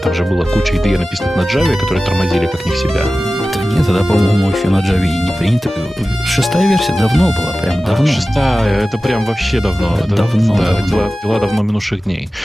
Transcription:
0.00 0.26 D#5 loud
0.05 0.25 C4 medium
0.05 0.25 D#4 medium
0.05 0.25 G#4 medium
0.05 0.25 A#4 medium
0.05 0.46 C5 medium
0.44 0.94 F1 medium
0.44 0.94 G#4 loud
0.44 0.67 C5 loud
0.65 0.86 D#5 medium
0.83 1.02 C4 medium
0.83 1.02 F4 soft
0.83 1.02 G#4 soft
0.83 1.02 C5 medium
0.83 1.23 F5 medium
1.20 1.39 C4 medium
1.20 1.39 F4 medium
1.20 1.39 G#4 medium
1.20 1.60 C5 loud
1.20 1.40 C5 medium
1.20 1.42 G5 medium
1.40 1.58 A#5 medium
1.58 2.05 G1 medium
1.58 2.68 B4 loud
1.58 1.67 B5 loud
1.65 1.75 A5 medium
1.73 1.95 B5 loud
1.94 2.13 D4 soft
1.94 2.13 F4 soft
1.94 2.13 G4 medium
1.94 2.13 B4 medium
1.94 2.35 A5 loud
2.30 2.49 D4 medium
2.30 2.49 F4 medium
2.30 2.49 G4 medium
2.30 2.50 B4 medium
2.30 2.53 G5 medium
2.52 2.72 B5 loud
2.68 3.16 C2 medium
2.68 3.80 G4 loud
2.68 2.91 C5 loud
2.89 3.08 E5 loud
3.04 3.22 C4 medium
3.04 3.23 E4 medium
3.04 3.23 G4 medium
3.04 3.23 A#4 medium
3.04 3.46 F5 loud
3.39 3.59 C4 medium
3.39 3.59 E4 medium
3.39 3.59 G4 medium
3.39 3.59 A#4 medium
3.44 3.65 G5 medium
3.63 4.71 F5 loud
3.78 4.27 F2 medium
3.78 4.18 F4 medium
4.13 4.33 C4 medium
4.13 4.33 F4 medium
4.13 4.33 G#4 medium
4.13 4.73 G#4 medium
4.13 4.33 C5 medium
4.52 4.72 C4 medium
4.52 4.72 F4 medium
4.52 4.72 G#4 medium
4.52 4.73 C5 medium
4.72 4.92 G5 loud
4.90 5.40 D#2 medium
4.90 5.49 F5 loud
5.28 5.48 D#4 medium
5.28 5.48 G4 soft
5.28 5.48 A#4 soft
5.28 5.48 D5 medium
5.47 5.68 D#5 medium
5.66 5.85 D#4 medium
5.66 5.86 G4 medium
5.66 5.86 A#4 medium
5.66 5.87 D5 medium
5.66 5.86 D5 medium
5.85 6.04 D#5 medium
6.05 6.53 A#1 medium
6.05 6.43 F5 loud
6.42 6.61 F4 soft
6.42 6.61 G#4 soft
6.42 6.61 A#4 medium
6.42 6.62 D5 medium
6.42 6.99 G#5 loud
6.79 6.97 F4 medium
6.79 6.98 G#4 medium
6.79 6.98 A#4 medium
6.79 6.98 D5 medium
6.97 7.16 G5 loud
7.15 7.64 D#2 medium
7.15 7.72 F5 loud
7.53 7.72 D#4 medium
7.53 7.72 G4 medium
7.53 7.72 A#4 soft
7.53 7.72 D5 medium
7.70 7.90 D#5 medium
7.88 8.09 D#4 medium
7.88 8.09 G4 medium
7.88 8.09 A#4 medium
7.88 8.09 D5 medium
8.07 8.28 F5 medium
8.26 8.77 G#1 medium
8.26 8.60 G5 loud
8.59 8.66 A#5 medium
8.64 8.84 D#4 medium
8.64 8.84 G4 soft
8.64 8.84 G#4 soft
8.64 8.84 C5 medium
8.64 9.01 G#5 medium
9.02 9.22 D#4 medium
9.02 9.23 G4 medium
9.02 9.23 G#4 soft
9.02 9.23 C5 medium
9.02 9.23 G#5 medium
9.21 9.39 G5 medium
9.40 9.91 C2 medium
9.40 10.00 F5 medium
9.79 9.99 D#4 medium
9.79 9.99 G4 soft
9.79 9.99 A#4 soft
9.79 9.99 C5 medium
9.98 10.16 D#5 medium
10.17 10.37 D#4 medium
10.17 10.37 G4 medium
10.17 10.37 A#4 soft
10.17 10.38 C5 medium
10.17 10.37 D5 medium
10.36 10.56 D#5 medium
10.54 11.06 G#1 medium
10.54 10.94 F5 loud
10.92 11.13 D#4 medium
10.92 11.14 F4 medium
10.92 11.14 G#4 medium
10.92 11.14 B4 medium
10.92 11.50 G#5 medium
11.31 11.51 D#4 medium
11.31 11.51 F4 medium
11.31 11.51 G#4 medium
11.31 11.52 B4 medium
11.49 11.58 G5 medium

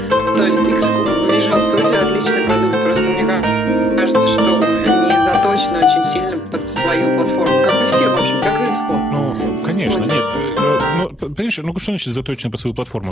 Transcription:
0.10 0.56 A2 medium
0.10 0.17 A4 medium
0.10 0.18 C5 medium
0.19 0.26 A4 soft
0.19 0.26 C5 medium
0.27 0.33 A4 medium
0.27 0.33 C5 medium
0.34 0.56 A3 soft
0.34 0.57 C4 soft
0.34 0.56 D#4 soft
0.34 0.41 A4 soft
0.34 0.40 C5 soft
0.41 0.48 A4 soft
0.41 0.48 C5 medium
0.49 0.57 A4 soft
0.49 0.55 C5 soft
0.57 0.96 A3 soft
0.57 0.96 C4 soft
0.57 0.96 D#4 medium
0.57 0.64 A4 soft
0.57 0.63 C5 medium
0.64 0.71 A4 soft
0.64 0.70 C5 medium
0.71 0.79 A4 medium
0.71 0.78 C5 medium
0.81 1.28 A2 medium
0.81 1.05 C5 medium
0.81 1.04 D#5 medium
1.05 1.43 A3 soft
1.05 1.44 C4 soft
1.05 1.44 D#4 medium
1.05 1.29 A#4 medium
1.05 1.28 D5 medium
1.29 1.76 A2 medium
1.29 1.53 A4 medium
1.29 1.52 D5 medium
1.52 1.72 A3 soft
1.52 1.73 C4 soft
1.52 1.73 D#4 medium
1.52 1.77 C5 medium
1.52 1.77 D#5 medium
1.77 2.24 D3 medium
1.77 1.84 A4 medium
1.77 1.84 D5 medium
1.84 1.91 C5 medium
1.84 1.91 D#5 medium
1.93 2.23 A#4 medium
1.93 2.23 D5 medium
2.00 2.23 A3 soft
2.00 2.23 D4 soft
2.00 2.23 F#4 medium
2.24 2.62 A3 soft
2.24 2.62 D4 soft
2.24 2.63 F#4 medium
2.24 2.48 G4 medium
2.24 2.48 A#4 medium
2.47 2.94 A2 medium
2.47 2.71 F#4 medium
2.47 2.71 A4 medium
2.71 3.09 A3 soft
2.71 3.10 D4 soft
2.71 3.10 F#4 soft
2.71 2.95 A4 medium
2.71 2.97 C5 medium
2.95 3.42 D3 medium
2.95 3.40 F#4 medium
2.95 3.41 A#4 medium
3.18 3.38 A3 medium
3.18 3.38 D4 soft
3.18 3.38 F#4 medium
3.43 3.89 A2 medium
3.43 4.11 D#4 medium
3.43 4.11 A#4 medium
3.67 3.89 C4 soft
3.67 3.90 D#4 medium
3.90 4.29 A3 soft
3.90 4.28 C4 soft
3.90 4.29 D#4 soft
4.14 4.60 A2 medium
4.14 4.37 A4 medium
4.14 4.38 C5 medium
4.38 4.76 A3 soft
4.38 4.77 C4 soft
4.38 4.77 D#4 medium
4.38 4.60 A#4 medium
4.38 4.61 D5 medium
4.62 5.08 A2 medium
4.62 4.84 C5 medium
4.62 4.84 D#5 medium
4.85 5.04 A3 medium
4.85 5.05 C4 soft
4.85 5.05 D#4 medium
4.85 5.08 D5 medium
4.85 5.09 F#5 medium
5.09 5.55 G2 medium
5.09 5.32 D5 medium
5.09 5.32 G5 loud
5.33 5.55 G3 medium
5.33 5.56 A#3 soft
5.33 5.56 D4 medium
5.33 5.78 D5 medium
5.33 5.82 G5 loud
5.57 5.95 G3 soft
5.57 5.95 A#3 soft
5.57 5.95 D4 medium
5.81 6.27 D3 medium
5.81 6.26 D5 medium
5.81 6.26 F#5 medium
6.03 6.42 G3 soft
6.03 6.42 A#3 soft
6.03 6.42 D4 medium
6.29 6.75 G2 medium
6.52 6.71 G3 soft
6.52 6.71 A#3 soft
6.52 6.72 D4 medium
6.76 7.22 C3 medium
6.76 7.44 G4 medium
6.76 7.49 A#4 medium
7.00 7.23 G3 medium
7.00 7.23 C4 soft
7.00 7.23 D#4 medium
7.24 7.62 G3 soft
7.24 7.62 C4 soft
7.24 7.62 D#4 soft
7.46 7.94 G2 medium
7.46 7.69 G4 medium
7.46 7.68 C5 loud
7.69 8.09 G3 medium
7.69 8.10 C4 soft
7.69 8.10 D#4 medium
7.69 7.93 A#4 medium
7.69 7.92 D5 loud
7.92 8.41 C3 medium
7.92 8.16 C5 medium
7.92 8.16 D#5 loud
8.17 8.38 G3 medium
8.17 8.38 C4 soft
8.17 8.39 D#4 medium
8.17 8.40 A#4 medium
8.17 8.40 D5 medium
8.42 8.68 D3 medium
8.42 9.57 D4 medium
8.42 9.57 G4 medium
8.67 8.89 A3 soft
8.67 8.90 D4 soft
8.67 8.90 F#5 medium
8.90 9.28 A3 soft
8.90 9.28 D4 soft
8.90 9.28 F#5 medium
9.14 9.60 A2 medium
9.39 9.76 A3 soft
9.39 9.76 D4 soft
9.39 9.77 F#4 medium
9.62 10.08 D3 medium
9.86 10.04 A3 soft
9.86 10.05 D4 soft
9.86 10.05 F#4 medium
10.09 10.55 G2 medium
10.09 10.54 A#4 medium
10.09 10.56 D5 loud
10.34 10.56 G3 soft
10.34 10.56 A#3 soft
10.34 10.57 D4 medium
10.57 10.95 G3 soft
10.57 10.95 A#3 soft
10.57 10.95 D4 soft
10.57 10.79 A4 medium
10.57 10.79 C5 medium
10.80 11.05 D3 medium
10.80 11.03 G4 medium
10.80 11.02 A#4 medium

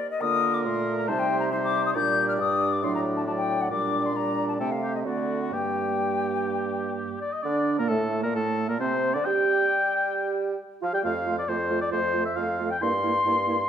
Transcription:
0.00 0.10 D5 medium
0.11 0.23 D#5 medium
0.21 0.67 D3 medium
0.21 0.67 A#3 medium
0.21 1.10 F4 soft
0.21 1.09 A#4 soft
0.21 0.55 D#6 medium
0.54 0.64 D6 medium
0.65 1.11 A#2 medium
0.65 1.12 A3 medium
0.65 0.97 C6 medium
0.98 1.09 A#5 medium
1.08 1.95 C3 medium
1.08 1.52 G3 soft
1.08 1.51 D#4 medium
1.08 1.51 C5 medium
1.08 1.21 A5 medium
1.19 1.39 G5 medium
1.40 1.45 A#5 medium
1.51 1.95 G3 medium
1.51 1.97 D#4 soft
1.51 1.97 C5 soft
1.51 1.57 C6 medium
1.64 1.84 D6 medium
1.86 1.91 D#6 medium
1.95 2.40 A#2 medium
1.95 2.86 G3 medium
1.95 2.82 D4 soft
1.95 2.83 D5 soft
1.95 2.28 G6 medium
2.28 2.33 F6 medium
2.39 2.85 G2 medium
2.39 2.74 D#6 medium
2.73 2.85 D6 medium
2.83 3.70 A2 soft
2.83 3.27 F#3 soft
2.83 3.25 D4 soft
2.83 3.26 D5 soft
2.83 2.94 C6 medium
2.95 3.01 A#5 medium
3.17 3.21 A5 medium
3.26 3.71 F#3 soft
3.26 3.70 D4 soft
3.26 3.70 D5 soft
3.26 3.32 A5 medium
3.37 3.63 G5 medium
3.61 3.70 F#5 medium
3.70 4.56 A#2 soft
3.70 4.13 G3 soft
3.70 4.12 D4 soft
3.70 4.12 D5 soft
3.70 4.07 D6 medium
4.06 4.18 C6 medium
4.15 4.62 G3 soft
4.15 4.59 D4 soft
4.15 4.59 D5 soft
4.15 4.48 A#5 medium
4.48 4.54 A5 soft
4.59 5.07 C3 soft
4.59 5.06 A3 soft
4.59 5.05 C4 soft
4.59 4.70 A4 soft
4.59 4.73 G5 medium
4.71 4.94 F5 medium
4.83 4.93 G4 soft
4.95 5.00 D#5 soft
5.05 5.54 D3 soft
5.05 5.52 A3 soft
5.05 5.52 C4 soft
5.05 5.54 F#4 soft
5.05 5.41 D5 soft
5.42 5.52 F#5 soft
5.52 7.21 G2 soft
5.52 7.17 G3 soft
5.52 7.17 A#3 soft
5.52 7.20 G4 soft
5.52 6.94 G5 medium
7.21 7.32 D5 soft
7.21 7.34 D5 soft
7.33 7.45 D#5 soft
7.33 7.43 D#5 soft
7.43 7.77 D3 medium
7.43 7.76 D4 medium
7.43 7.81 D4 medium
7.43 7.78 D5 medium
7.43 7.77 D5 medium
7.78 7.90 A#2 soft
7.78 7.91 A#3 soft
7.78 7.90 A#4 soft
7.89 8.24 A2 soft
7.89 8.25 A3 soft
7.89 8.27 A3 soft
7.89 8.23 A4 medium
7.89 8.25 A4 soft
8.23 8.37 A#2 soft
8.23 8.36 A#3 soft
8.23 8.37 A#3 soft
8.23 8.34 A#4 medium
8.23 8.37 A#4 soft
8.35 8.69 A2 medium
8.35 8.70 A3 soft
8.35 8.68 A4 medium
8.35 8.71 A4 medium
8.68 8.82 A#2 soft
8.68 8.79 A#3 soft
8.68 8.82 A#3 soft
8.68 8.79 A#4 soft
8.68 8.82 A#4 soft
8.79 9.15 C3 medium
8.79 9.15 C4 medium
8.79 9.16 C4 medium
8.79 9.15 C5 medium
9.13 9.20 D3 medium
9.13 9.25 D4 soft
9.13 9.26 D4 medium
9.13 9.28 D5 medium
9.13 9.27 D5 medium
9.25 10.58 G3 medium
9.25 10.57 G4 medium
9.25 10.58 G4 medium
9.25 10.60 G5 medium
10.82 10.93 F3 soft
10.82 10.87 F4 medium
10.82 10.92 F4 soft
10.82 10.87 F5 medium
10.82 10.93 F5 medium
10.93 11.04 G3 medium
10.93 10.98 G4 medium
10.93 11.03 G4 medium
10.93 11.04 G5 medium
10.93 10.99 G5 medium
11.03 11.44 F2 soft
11.03 11.13 A3 soft
11.03 11.14 F4 soft
11.03 11.37 F5 medium
11.26 11.36 A3 soft
11.26 11.36 F4 soft
11.38 11.43 D5 medium
11.38 11.50 D5 medium
11.48 11.88 F2 medium
11.48 11.58 A3 soft
11.48 11.59 F4 soft
11.48 11.80 C5 medium
11.48 11.81 C5 medium
11.70 11.80 A3 soft
11.70 11.80 F4 soft
11.81 11.91 D5 medium
11.81 11.87 D5 soft
11.91 12.31 F2 medium
11.91 12.03 A3 soft
11.91 12.01 F4 soft
11.91 12.24 C5 medium
11.91 12.25 C5 medium
12.13 12.25 A3 soft
12.13 12.23 F4 soft
12.25 12.37 E5 medium
12.25 12.31 E5 medium
12.36 12.77 F2 soft
12.36 12.48 A3 soft
12.36 12.46 F4 medium
12.36 12.70 F5 medium
12.36 12.72 F5 soft
12.58 12.70 A3 soft
12.58 12.69 F4 soft
12.70 12.80 G5 medium
12.70 12.84 G5 medium
12.80 13.21 G2 medium
12.80 12.93 A#3 medium
12.80 12.91 E4 soft
12.80 13.68 C6 medium
13.04 13.15 A#3 soft
13.04 13.13 E4 medium
13.25 13.64 G2 medium
13.25 13.36 A#3 soft
13.25 13.35 E4 medium
13.47 13.57 A#3 soft
13.47 13.57 E4 soft

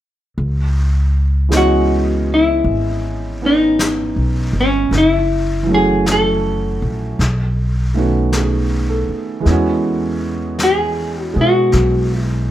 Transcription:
0.38 2.61 C#2 medium
0.38 brush sweep soft
1.49 4.90 E3 soft
1.49 4.91 G#3 soft
1.49 3.40 B3 soft
1.49 3.42 C#4 soft
1.49 brush sweep soft
1.49 snare soft
1.49 hi-hat pedal soft
1.54 2.33 F#4 medium
1.54 4.93 D#5 soft
2.34 3.46 E4 medium
2.64 4.12 G#1 medium
2.64 brush sweep soft
3.42 4.92 B3 soft
3.42 4.92 C#4 soft
3.42 4.93 D#4 soft
3.46 4.60 D#4 medium
3.79 brush sweep soft
3.79 snare soft
3.79 hi-hat pedal medium
4.16 4.51 B1 soft
4.53 4.89 G1 medium
4.61 4.95 C#4 medium
4.91 6.78 F#1 medium
4.91 brush sweep soft
4.91 snare soft
4.98 5.74 E4 medium
5.63 7.16 E3 soft
5.63 7.17 F#3 soft
5.69 7.19 A3 soft
5.69 7.20 C#4 soft
5.74 7.21 F#4 soft
5.74 6.06 G#4 medium
6.06 brush sweep soft
6.06 snare soft
6.06 hi-hat pedal soft
6.12 8.31 A4 medium
6.82 7.16 A#1 medium
7.19 9.05 B1 medium
7.19 brush sweep soft
7.19 snare soft
7.94 9.45 D#3 soft
7.94 9.45 A3 soft
7.94 9.44 B3 soft
7.94 9.46 C#4 soft
7.99 9.47 F#4 soft
8.32 9.24 G#4 soft
8.32 brush sweep soft
8.32 snare soft
8.32 hi-hat pedal soft
8.89 9.70 A4 soft
9.09 muted upright bass stroke soft
9.40 12.51 E3 soft
9.40 11.32 G#3 soft
9.45 11.32 E2 medium
9.45 11.34 B3 soft
9.45 12.51 C#4 soft
9.45 brush sweep soft
9.45 snare soft
9.52 12.51 F#4 medium
10.59 brush sweep soft
10.59 snare soft
10.59 hi-hat pedal soft
10.63 11.23 G#4 medium
11.23 11.41 F#4 medium
11.34 11.70 B2 medium
11.34 12.51 G#3 soft
11.34 12.51 B3 soft
11.34 12.51 G#4 soft
11.41 12.20 F#4 medium
11.72 12.51 B1 medium
11.72 brush sweep soft
11.72 snare soft
12.20 12.51 E4 medium

